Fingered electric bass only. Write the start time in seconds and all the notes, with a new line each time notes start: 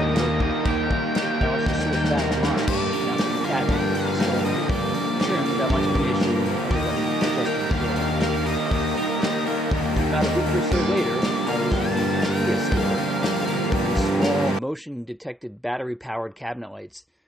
Already playing: D#2
0.65 D#2
1.66 D#2
2.68 G2
3.68 G2
4.70 G2
5.70 G2
6.70 D#2
7.71 D#2
8.71 D#2
9.71 D#2
10.71 G2
11.72 G2
12.72 G2
13.72 G2